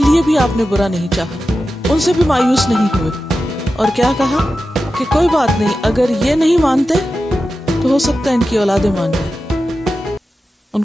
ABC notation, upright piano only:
X:1
M:4/4
L:1/8
Q:1/4=165
K:Emix
V:1 name="Upright piano"
b4 z4 | z4 z [=g^d'e'] [ge'] [ge'] | e'4 z g b c' | [^d'e']3 c' g b g b |
D C3 E2 F G | F2 E2 B,3 z | D C3 E2 F G |]